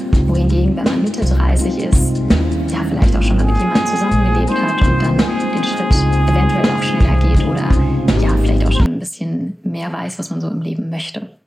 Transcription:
0.00 0.10 G3 medium
0.00 0.15 G3 medium
0.00 0.15 A#3 medium
0.00 0.13 C4 medium
0.00 2.26 C4 medium
0.00 0.15 F4 medium
0.11 0.66 C#2 loud
0.11 2.28 C3 medium
0.11 1.12 G#3 medium
0.11 2.28 G#3 medium
0.11 1.13 C4 medium
0.11 1.14 D#4 medium
0.11 2.28 F4 medium
0.11 kick loud
0.11 closed hi-hat medium
0.11 shaker medium
0.17 1.15 F4 medium
0.35 shaker soft
0.49 shaker soft
0.86 snare loud
0.86 closed hi-hat medium
0.86 shaker medium
1.06 shaker medium
1.22 1.55 C2 loud
1.22 shaker soft
1.56 1.83 G#3 medium
1.56 1.84 C4 medium
1.56 1.85 D#4 medium
1.56 closed hi-hat medium
1.56 shaker medium
1.61 1.86 F4 medium
1.79 shaker soft
1.92 2.27 C2 medium
1.92 2.29 G#3 medium
1.92 2.30 C4 medium
1.92 2.31 D#4 medium
1.92 kick medium
1.92 shaker medium
1.98 2.32 F4 medium
2.15 shaker soft
2.28 2.98 D#2 loud
2.28 2.89 G3 medium
2.28 2.90 A#3 medium
2.28 2.90 C#4 medium
2.28 5.88 G5 medium
2.28 snare loud
2.28 closed hi-hat medium
2.28 shaker medium
2.34 2.39 D#4 medium
2.40 2.95 E4 medium
2.52 shaker soft
2.68 shaker soft
3.00 3.55 G#1 loud
3.00 4.01 G#3 medium
3.00 8.77 G#3 medium
3.00 4.02 A#3 medium
3.00 4.03 C4 medium
3.00 8.77 C5 medium
3.00 kick loud
3.00 closed hi-hat medium
3.00 shaker medium
3.06 4.04 F4 loud
3.24 shaker medium
3.39 4.50 G#4 loud
3.39 shaker soft
3.59 shaker medium
3.75 snare loud
3.75 closed hi-hat medium
3.75 shaker medium
3.96 shaker medium
4.11 4.45 A#1 loud
4.11 shaker soft
4.45 4.72 G3 medium
4.45 4.73 A#3 medium
4.45 4.74 C4 medium
4.45 5.20 C5 loud
4.45 closed hi-hat medium
4.45 shaker medium
4.51 4.75 D#4 loud
4.68 shaker soft
4.81 5.16 C2 medium
4.81 5.56 G#3 medium
4.81 5.57 A#3 medium
4.81 5.58 C4 medium
4.81 kick medium
4.81 shaker medium
4.86 5.59 F4 medium
5.04 shaker soft
5.19 8.05 G#4 medium
5.19 snare loud
5.19 closed hi-hat medium
5.19 shaker medium
5.40 shaker soft
5.57 shaker soft
5.76 shaker soft
5.89 6.44 C#2 loud
5.89 6.90 C#3 medium
5.89 8.06 F3 medium
5.89 6.91 G#3 medium
5.89 6.92 C4 medium
5.89 8.06 F4 medium
5.89 kick loud
5.89 closed hi-hat medium
5.89 shaker medium
5.94 6.92 D#4 medium
5.94 6.93 F4 medium
6.13 shaker medium
6.27 shaker soft
6.64 snare loud
6.64 closed hi-hat medium
6.64 shaker medium
6.85 shaker medium
7.00 7.34 C2 loud
7.00 kick medium
7.00 shaker soft
7.33 7.61 C#3 medium
7.33 7.61 G#3 medium
7.33 7.62 C4 medium
7.33 kick medium
7.33 closed hi-hat medium
7.33 shaker medium
7.38 7.63 D#4 medium
7.38 7.64 F4 medium
7.57 shaker medium
7.70 8.10 C2 medium
7.70 8.08 G#3 medium
7.70 8.07 C4 medium
7.70 8.07 C#4 medium
7.70 kick medium
7.70 shaker medium
7.75 8.09 D#4 medium
7.75 8.10 F4 loud
8.05 8.77 G#1 loud
8.05 8.66 G#2 medium
8.05 8.67 A#3 medium
8.05 8.68 C4 medium
8.05 snare loud
8.05 closed hi-hat medium
8.05 shaker medium
8.10 8.69 D#4 medium
8.10 8.17 F#4 medium
8.17 8.72 G4 loud
8.29 shaker medium
8.46 shaker soft
8.66 shaker soft
8.75 8.86 G#3 medium
8.75 8.82 C5 medium
8.79 8.86 G#1 loud
8.79 8.86 A#3 medium
8.79 8.86 C4 medium
8.79 8.86 F4 medium
8.79 8.86 A#4 medium
8.79 kick loud

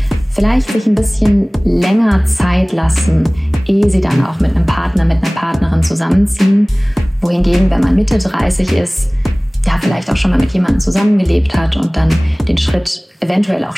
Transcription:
0.11 0.33 E1 loud
0.11 kick loud
0.11 closed hi-hat medium
0.40 0.62 E1 loud
0.40 closed hi-hat medium
0.68 snare loud
0.68 clap loud
0.68 closed hi-hat loud
0.97 1.30 G1 medium
0.97 kick medium
0.97 closed hi-hat medium
1.25 kick loud
1.25 closed hi-hat medium
1.54 1.76 E1 medium
1.54 kick loud
1.54 closed hi-hat medium
1.83 snare medium
1.83 clap loud
1.83 closed hi-hat loud
2.11 2.33 C#2 medium
2.11 closed hi-hat medium
2.40 2.62 C2 loud
2.40 kick loud
2.40 closed hi-hat medium
2.68 closed hi-hat medium
2.83 2.99 C2 loud
2.97 3.19 D2 medium
2.97 snare loud
2.97 clap loud
2.97 closed hi-hat loud
3.25 3.58 D2 medium
3.25 kick medium
3.25 closed hi-hat medium
3.54 kick loud
3.54 closed hi-hat loud
3.82 4.05 C2 medium
3.82 kick loud
3.82 closed hi-hat medium
4.11 4.22 C3 loud
4.11 snare medium
4.11 clap loud
4.11 closed hi-hat loud
4.40 4.51 C2 medium
4.40 closed hi-hat medium
4.54 4.65 C2 medium
4.68 4.90 B1 loud
4.68 kick loud
4.68 closed hi-hat medium
4.97 5.19 B1 loud
4.97 closed hi-hat medium
5.25 snare loud
5.25 clap loud
5.25 closed hi-hat loud
5.54 5.87 D#2 medium
5.54 kick medium
5.54 closed hi-hat medium
5.83 closed hi-hat medium
6.11 6.33 B1 medium
6.11 kick loud
6.11 closed hi-hat medium
6.40 snare medium
6.40 clap loud
6.40 closed hi-hat loud
6.68 6.90 F1 medium
6.68 open hi-hat medium
6.97 7.19 E1 loud
6.97 kick loud
6.97 closed hi-hat medium
7.25 closed hi-hat medium
7.40 7.51 E1 loud
7.54 7.76 G1 medium
7.54 snare loud
7.54 clap loud
7.54 closed hi-hat loud
7.83 8.16 G1 medium
7.83 kick loud
7.83 closed hi-hat medium
8.11 kick loud
8.11 closed hi-hat medium
8.40 8.62 E1 medium
8.40 kick loud
8.40 closed hi-hat medium
8.68 8.79 E2 loud
8.68 snare loud
8.68 clap loud
8.68 closed hi-hat loud
8.97 9.08 E1 medium
8.97 closed hi-hat medium
9.11 9.22 F1 medium
9.25 9.47 E1 loud
9.25 kick loud
9.25 closed hi-hat medium
9.54 9.76 E1 loud
9.54 closed hi-hat medium
9.82 snare loud
9.82 clap loud
9.82 closed hi-hat loud
10.11 10.44 G1 medium
10.11 kick loud
10.11 closed hi-hat medium
10.40 kick loud
10.40 closed hi-hat loud
10.68 10.90 E1 medium
10.68 kick loud
10.68 closed hi-hat medium
10.97 snare loud
10.97 clap loud
10.97 closed hi-hat loud
11.26 11.48 C#2 medium
11.26 closed hi-hat medium
11.54 11.76 C2 loud
11.54 kick loud
11.54 closed hi-hat loud
11.83 closed hi-hat medium
11.97 12.08 C2 loud
12.11 12.33 D2 loud
12.11 snare loud
12.11 clap loud
12.11 closed hi-hat medium
12.40 12.73 D2 medium
12.40 kick loud
12.40 closed hi-hat medium
12.68 kick loud
12.68 closed hi-hat loud

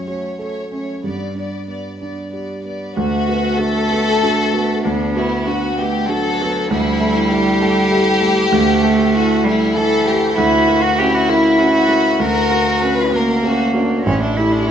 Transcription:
0.00 1.00 F#2 medium
0.00 0.27 C#4 soft
0.00 0.08 F#4 soft
0.06 0.38 A3 soft
0.06 0.58 F#4 soft
0.06 0.39 C#5 soft
0.39 0.71 A3 soft
0.39 0.91 A4 soft
0.39 0.72 C#5 medium
0.71 1.03 A3 soft
0.71 1.04 C#4 soft
0.71 1.04 C#5 soft
1.04 2.92 G2 soft
1.04 1.35 B3 soft
1.04 1.36 D5 soft
1.35 1.67 B3 soft
1.35 1.87 D4 soft
1.35 1.68 D5 soft
1.67 1.99 B3 soft
1.67 2.19 B3 soft
1.67 1.98 D5 soft
1.99 2.31 B3 soft
1.99 2.52 D4 soft
1.99 2.31 D5 soft
2.32 2.64 B3 soft
2.32 2.84 G4 soft
2.32 2.64 D5 soft
2.65 2.96 B3 soft
2.65 2.97 B3 soft
2.65 2.96 D5 soft
2.97 4.79 D2 medium
2.97 4.86 A3 loud
2.97 3.55 F#4 medium
3.28 3.56 B3 medium
3.28 3.56 F#4 medium
3.58 3.87 D4 medium
3.58 3.87 F#4 medium
3.58 4.83 A4 loud
3.91 4.18 B3 medium
3.91 4.19 F#4 medium
4.23 4.50 D4 medium
4.23 4.50 F#4 medium
4.53 4.81 B3 medium
4.53 4.81 F#4 medium
4.84 6.66 D2 medium
4.84 5.76 B3 loud
4.84 5.14 D4 medium
5.15 5.43 B3 medium
5.15 5.46 E4 medium
5.15 5.43 F#4 medium
5.47 5.74 D4 medium
5.47 5.77 F#4 medium
5.47 5.75 F#4 medium
5.76 6.09 A3 medium
5.76 6.05 B3 medium
5.76 6.08 G4 medium
5.76 6.05 F#5 medium
6.08 6.71 F#3 loud
6.08 6.36 D4 medium
6.08 6.36 F#4 medium
6.08 6.70 A4 medium
6.41 6.67 B3 medium
6.41 6.67 F#4 medium
6.70 8.50 D2 medium
6.70 8.51 G3 loud
6.70 7.30 E4 medium
7.00 7.28 A3 medium
7.00 7.28 A4 medium
7.31 7.58 E4 medium
7.31 9.14 G4 loud
7.31 7.59 A4 medium
7.61 7.89 A3 medium
7.61 7.89 A4 medium
7.91 8.19 E4 medium
7.91 8.19 A4 medium
8.21 8.49 A3 medium
8.21 8.49 A4 medium
8.51 10.32 D2 loud
8.51 9.46 A3 loud
8.83 9.11 A3 medium
8.83 9.11 A4 medium
9.14 9.42 E4 medium
9.14 9.44 F#4 loud
9.14 9.42 A4 medium
9.44 9.77 G3 loud
9.44 9.73 A3 medium
9.44 9.76 E4 medium
9.44 9.73 A4 medium
9.74 10.36 E3 loud
9.74 10.03 E4 medium
9.74 10.05 A4 loud
9.74 10.03 A4 medium
10.05 10.34 A3 medium
10.05 10.36 G4 medium
10.05 10.34 A4 medium
10.35 12.16 D2 loud
10.35 10.84 E4 loud
10.35 10.97 F#4 loud
10.68 10.95 A#3 medium
10.68 10.95 F#4 medium
10.82 11.00 F#4 loud
10.97 11.26 C#4 medium
10.97 11.58 E4 loud
10.97 11.26 F#4 medium
10.97 11.15 G4 loud
11.14 11.30 F#4 loud
11.28 11.56 A#3 medium
11.28 12.22 E4 loud
11.28 11.56 F#4 medium
11.57 11.86 C#4 medium
11.57 12.19 F#4 loud
11.57 11.87 F#4 medium
11.88 12.16 A#3 medium
11.88 12.16 F#4 medium
12.19 14.01 D2 loud
12.19 13.14 F#4 loud
12.19 12.81 A#4 loud
12.50 12.78 A#3 medium
12.50 12.78 F#4 medium
12.81 13.09 C#4 medium
12.81 13.09 F#4 medium
12.81 13.12 B4 loud
13.12 13.40 A#3 medium
13.12 14.04 A#3 loud
13.12 13.40 F#4 medium
13.12 13.43 A#4 medium
13.44 13.71 C#4 medium
13.44 13.71 F#4 medium
13.44 13.74 F#4 medium
13.73 14.01 A#3 medium
13.73 14.05 D4 medium
13.73 14.02 F#4 medium
14.05 14.70 A1 medium
14.05 14.20 C#4 loud
14.05 14.70 E4 medium
14.22 14.38 D4 loud
14.36 14.65 A3 medium
14.36 14.53 E4 medium
14.36 14.66 G4 medium
14.52 14.68 D4 loud
14.66 14.70 C#4 loud

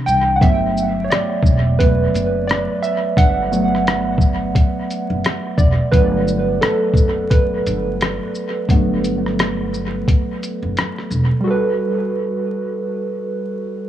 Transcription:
0.06 0.39 C2 medium
0.06 0.36 G5 loud
0.06 shaker soft
0.36 0.41 F#5 medium
0.41 1.06 G1 loud
0.41 0.90 F#3 medium
0.41 0.90 A3 soft
0.41 0.90 B3 medium
0.41 1.06 E5 loud
0.41 kick loud
0.41 closed hi-hat medium
0.77 shaker soft
1.04 1.10 C#5 medium
1.10 1.81 D5 loud
1.10 cross-stick loud
1.10 closed hi-hat medium
1.43 2.09 E1 medium
1.43 kick medium
1.43 shaker soft
1.79 2.10 F#3 soft
1.79 2.11 A3 soft
1.79 2.11 B3 soft
1.79 2.50 B4 medium
1.79 kick medium
1.79 closed hi-hat medium
2.14 2.66 F#1 medium
2.14 closed hi-hat soft
2.14 shaker soft
2.47 2.61 D5 medium
2.47 cross-stick loud
2.47 closed hi-hat medium
2.82 3.18 E5 loud
2.82 shaker soft
3.17 4.51 G1 medium
3.17 5.66 F#5 loud
3.17 kick loud
3.17 closed hi-hat medium
3.52 4.51 F#3 medium
3.52 4.51 A3 medium
3.52 4.51 B3 medium
3.52 shaker soft
3.75 cross-stick soft
3.87 cross-stick loud
3.87 closed hi-hat medium
4.18 kick medium
4.18 shaker soft
4.55 kick medium
4.55 closed hi-hat medium
4.91 closed hi-hat soft
4.91 shaker soft
5.10 5.23 F#1 medium
5.24 cross-stick loud
5.24 closed hi-hat medium
5.58 5.78 E1 medium
5.58 5.93 D5 medium
5.58 kick loud
5.58 shaker soft
5.92 6.58 G1 loud
5.92 6.92 F#3 medium
5.92 6.92 A3 medium
5.92 6.93 B3 medium
5.92 6.57 B4 medium
5.92 kick loud
5.92 closed hi-hat medium
6.28 shaker soft
6.61 7.26 A4 medium
6.61 cross-stick loud
6.61 closed hi-hat medium
6.94 7.60 F#1 medium
6.94 kick medium
6.94 shaker soft
7.30 10.71 B4 medium
7.30 kick medium
7.30 closed hi-hat medium
7.66 8.17 G1 medium
7.66 closed hi-hat soft
7.66 shaker soft
8.01 cross-stick loud
8.01 closed hi-hat medium
8.35 shaker soft
8.69 10.03 G1 loud
8.69 9.17 F#3 medium
8.69 9.18 A3 medium
8.69 9.18 B3 medium
8.69 kick medium
8.69 closed hi-hat medium
9.04 closed hi-hat medium
9.04 shaker soft
9.26 cross-stick soft
9.39 cross-stick loud
9.39 closed hi-hat medium
9.74 shaker soft
10.08 kick medium
10.08 closed hi-hat medium
10.43 closed hi-hat soft
10.43 shaker soft
10.63 10.75 F#1 medium
10.77 cross-stick loud
10.77 closed hi-hat medium
10.98 cross-stick soft
11.11 11.29 E1 medium
11.11 shaker soft
11.41 13.88 G3 medium
11.41 13.88 F#4 medium
11.47 13.88 A4 medium
11.47 13.88 B4 medium

